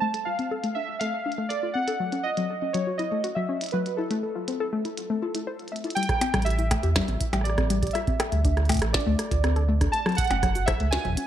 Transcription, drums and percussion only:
0.14 closed hi-hat
0.39 closed hi-hat
0.64 closed hi-hat
1.01 closed hi-hat
1.32 closed hi-hat
1.50 closed hi-hat
1.88 closed hi-hat
2.12 closed hi-hat
2.37 closed hi-hat
2.74 closed hi-hat
2.99 closed hi-hat
3.24 closed hi-hat
3.61 closed hi-hat
3.64 closed hi-hat
3.69 closed hi-hat
3.71 closed hi-hat
3.86 closed hi-hat
4.11 closed hi-hat
4.48 closed hi-hat
4.85 closed hi-hat
4.97 closed hi-hat
5.35 closed hi-hat
5.59 closed hi-hat
5.68 closed hi-hat
5.76 closed hi-hat
5.84 closed hi-hat
5.90 closed hi-hat
5.97 closed hi-hat
6.03 closed hi-hat
6.09 kick, cross-stick, closed hi-hat
6.21 closed hi-hat, percussion blips
6.34 kick, cross-stick, closed hi-hat
6.42 closed hi-hat
6.46 closed hi-hat
6.50 closed hi-hat
6.59 closed hi-hat, cabasa
6.71 kick, cross-stick, closed hi-hat, percussion blips
6.83 closed hi-hat
6.96 kick, cross-stick, snare, closed hi-hat
7.08 closed hi-hat
7.21 kick, closed hi-hat
7.33 cross-stick, closed hi-hat, percussion blips
7.41 cross-stick
7.45 closed hi-hat
7.50 cross-stick
7.58 kick, cross-stick, closed hi-hat
7.70 closed hi-hat
7.83 kick, closed hi-hat
7.87 closed hi-hat
7.91 closed hi-hat
7.95 cross-stick, closed hi-hat
8.07 kick, closed hi-hat
8.20 cross-stick, closed hi-hat, percussion blips
8.32 closed hi-hat
8.45 kick, closed hi-hat
8.57 cross-stick, closed hi-hat
8.65 closed hi-hat
8.69 kick, closed hi-hat, percussion blips
8.72 kick, closed hi-hat
8.74 kick, closed hi-hat
8.77 kick, closed hi-hat
8.79 cross-stick, closed hi-hat
8.82 closed hi-hat
8.94 kick, snare, closed hi-hat
9.00 closed hi-hat
9.19 cross-stick, closed hi-hat
9.31 kick, closed hi-hat
9.44 cross-stick, closed hi-hat
9.56 closed hi-hat
9.81 kick, cross-stick, closed hi-hat
9.93 closed hi-hat
10.06 cross-stick, closed hi-hat
10.09 closed hi-hat
10.12 closed hi-hat
10.15 kick, closed hi-hat
10.18 closed hi-hat
10.21 closed hi-hat
10.24 closed hi-hat
10.28 closed hi-hat
10.31 closed hi-hat, percussion blips
10.43 kick, cross-stick, closed hi-hat
10.55 closed hi-hat, cabasa
10.68 kick, cross-stick, closed hi-hat, percussion blips
10.80 closed hi-hat
10.93 snare, closed hi-hat
11.05 kick, closed hi-hat
11.08 kick
11.10 kick
11.12 kick
11.15 kick, closed hi-hat

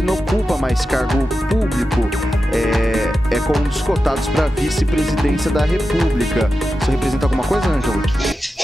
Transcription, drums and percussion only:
0.08 cross-stick, open hi-hat
0.18 closed hi-hat
0.29 kick, cross-stick, clap, closed hi-hat
0.39 closed hi-hat
0.49 cross-stick, open hi-hat
0.59 closed hi-hat
0.69 kick, closed hi-hat
0.80 cross-stick, closed hi-hat
0.90 clap, open hi-hat
1.00 cross-stick, closed hi-hat
1.10 kick, clap, closed hi-hat
1.20 cross-stick, closed hi-hat
1.31 open hi-hat
1.41 closed hi-hat
1.51 kick, cross-stick, closed hi-hat
1.61 closed hi-hat
1.72 cross-stick, open hi-hat
1.82 closed hi-hat
1.92 kick, cross-stick, clap, closed hi-hat
2.02 closed hi-hat
2.12 open hi-hat
2.22 cross-stick, closed hi-hat
2.33 kick, closed hi-hat
2.43 cross-stick, closed hi-hat
2.53 open hi-hat
2.63 cross-stick, closed hi-hat
2.73 kick, clap, closed hi-hat
2.84 closed hi-hat
2.94 cross-stick, open hi-hat
3.04 closed hi-hat
3.14 kick, cross-stick, closed hi-hat
3.25 closed hi-hat
3.35 cross-stick, open hi-hat
3.45 closed hi-hat
3.55 kick, clap, closed hi-hat
3.65 cross-stick, closed hi-hat
3.76 open hi-hat
3.86 cross-stick, closed hi-hat
3.96 kick, closed hi-hat
4.06 cross-stick, closed hi-hat
4.16 clap, open hi-hat
4.27 closed hi-hat
4.37 kick, cross-stick, clap, closed hi-hat
4.47 closed hi-hat
4.57 cross-stick, open hi-hat
4.67 closed hi-hat
4.78 kick, cross-stick, closed hi-hat
4.88 closed hi-hat
4.98 open hi-hat
5.08 cross-stick
5.18 kick, clap, closed hi-hat
5.29 cross-stick, closed hi-hat
5.39 open hi-hat
5.49 cross-stick, closed hi-hat
5.59 kick, cross-stick, closed hi-hat
5.69 closed hi-hat
5.80 open hi-hat
5.90 cross-stick, closed hi-hat
6.00 kick, clap, closed hi-hat
6.10 cross-stick, closed hi-hat
6.20 open hi-hat
6.31 cross-stick, closed hi-hat
6.41 kick, closed hi-hat
6.51 closed hi-hat
6.61 cross-stick, open hi-hat
6.71 closed hi-hat
6.82 kick, cross-stick, clap, closed hi-hat
6.92 closed hi-hat
7.02 cross-stick, open hi-hat
7.22 kick, closed hi-hat
7.33 cross-stick, closed hi-hat
7.43 clap, open hi-hat
7.53 cross-stick, closed hi-hat
7.63 kick, clap, closed hi-hat
7.73 cross-stick, closed hi-hat
7.84 open hi-hat
7.94 closed hi-hat
8.04 kick, cross-stick, closed hi-hat
8.14 closed hi-hat
8.25 cross-stick, open hi-hat

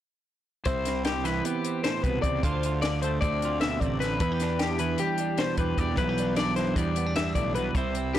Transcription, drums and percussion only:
0.65 kick, closed hi-hat
0.85 snare, closed hi-hat
1.05 snare, closed hi-hat
1.25 snare, closed hi-hat
1.45 closed hi-hat
1.65 closed hi-hat
1.84 snare, closed hi-hat
2.04 kick, closed hi-hat
2.23 kick, closed hi-hat
2.43 kick, closed hi-hat
2.63 closed hi-hat
2.82 snare, closed hi-hat
3.02 closed hi-hat
3.22 kick, closed hi-hat
3.42 closed hi-hat
3.61 snare, closed hi-hat
3.81 kick, closed hi-hat
4.02 snare, closed hi-hat
4.20 kick, closed hi-hat
4.40 snare, closed hi-hat
4.59 snare, closed hi-hat
4.79 closed hi-hat
4.98 closed hi-hat
5.18 closed hi-hat
5.38 snare, closed hi-hat
5.57 kick, closed hi-hat
5.78 kick, closed hi-hat
5.97 kick, closed hi-hat
6.18 closed hi-hat
6.36 snare, closed hi-hat
6.56 snare, closed hi-hat
6.76 kick, closed hi-hat
6.96 closed hi-hat
7.16 snare, closed hi-hat
7.35 kick, closed hi-hat
7.55 closed hi-hat
7.75 kick, closed hi-hat
7.95 closed hi-hat
8.15 closed hi-hat

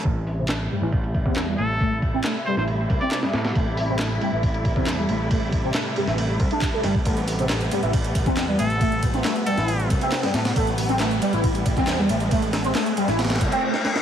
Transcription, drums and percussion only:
0.05 kick, ride
0.27 open hi-hat
0.49 snare, clap, ride
0.71 ride
0.92 kick, ride
1.04 ride
1.14 kick, ride
1.26 kick
1.36 snare, clap, ride
1.58 ride
1.80 kick, ride
2.02 kick, ride
2.24 snare, clap, ride
2.46 ride
2.57 snare
2.68 ride
2.90 kick, ride
3.01 ride
3.12 snare, clap, ride
3.23 snare, ride
3.33 snare, ride
3.45 snare, ride
3.55 kick, ride
3.77 open hi-hat
3.99 snare, clap, ride
4.21 ride
4.43 kick, ride
4.54 ride
4.65 kick, ride
4.76 kick
4.87 snare, clap, ride
5.09 ride
5.31 kick, ride
5.52 kick, ride
5.74 snare, clap, ride
5.96 ride
6.07 snare
6.18 ride
6.40 kick, ride
6.51 ride
6.62 kick, clap, ride
6.84 snare, ride
6.95 kick
7.05 kick, closed hi-hat, ride
7.17 closed hi-hat
7.28 closed hi-hat, open hi-hat
7.39 closed hi-hat
7.49 snare, clap, closed hi-hat, ride
7.61 closed hi-hat
7.71 closed hi-hat, ride
7.83 closed hi-hat
7.93 kick, closed hi-hat, ride
8.04 closed hi-hat, ride
8.15 kick, closed hi-hat, ride
8.26 kick, closed hi-hat
8.37 snare, clap, closed hi-hat, ride
8.59 closed hi-hat, ride
8.70 closed hi-hat
8.81 kick, closed hi-hat, ride
8.92 closed hi-hat
9.03 kick, closed hi-hat, ride
9.14 closed hi-hat
9.24 snare, clap, closed hi-hat, ride
9.36 closed hi-hat
9.46 closed hi-hat, ride
9.57 snare, closed hi-hat
9.68 closed hi-hat, ride
9.80 closed hi-hat
9.90 kick, closed hi-hat, ride
10.01 closed hi-hat, ride
10.12 snare, clap, closed hi-hat, ride
10.23 snare, ride
10.34 snare, closed hi-hat, ride
10.45 snare, closed hi-hat, ride
10.56 kick, closed hi-hat, ride
10.67 closed hi-hat
10.78 closed hi-hat, open hi-hat
10.89 closed hi-hat
11.00 snare, clap, closed hi-hat, ride
11.11 closed hi-hat
11.22 closed hi-hat, ride
11.33 closed hi-hat
11.44 kick, closed hi-hat, ride
11.55 closed hi-hat, ride
11.66 kick, closed hi-hat, ride
11.77 kick, closed hi-hat
11.87 snare, clap, closed hi-hat, ride
12.09 closed hi-hat, ride
12.20 closed hi-hat
12.31 kick, closed hi-hat, ride
12.42 closed hi-hat
12.53 snare, closed hi-hat, ride
12.64 closed hi-hat
12.75 snare, clap, closed hi-hat, ride
12.86 closed hi-hat
12.97 closed hi-hat, ride
13.08 snare, closed hi-hat
13.19 snare, closed hi-hat, ride
13.25 snare, ride
13.30 snare, closed hi-hat, ride
13.35 snare, ride
13.41 kick, closed hi-hat, ride
13.52 closed hi-hat, ride
13.74 snare
13.85 snare
13.96 snare

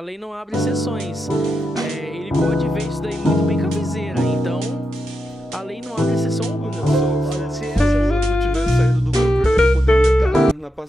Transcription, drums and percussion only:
0.54 open hi-hat
1.00 closed hi-hat
1.30 open hi-hat
1.44 open hi-hat
1.75 snare
1.89 closed hi-hat
2.34 open hi-hat
2.80 closed hi-hat
3.11 open hi-hat
3.25 open hi-hat
3.71 closed hi-hat
4.16 open hi-hat
4.61 closed hi-hat
4.92 open hi-hat
5.07 open hi-hat
5.52 closed hi-hat
5.83 open hi-hat
5.97 open hi-hat
6.42 closed hi-hat
6.72 open hi-hat
6.86 open hi-hat
7.31 closed hi-hat
7.62 open hi-hat
7.78 open hi-hat
8.22 closed hi-hat
8.54 open hi-hat
8.68 open hi-hat
9.13 snare, closed hi-hat
9.44 kick, open hi-hat
9.58 open hi-hat
10.04 closed hi-hat
10.35 open hi-hat

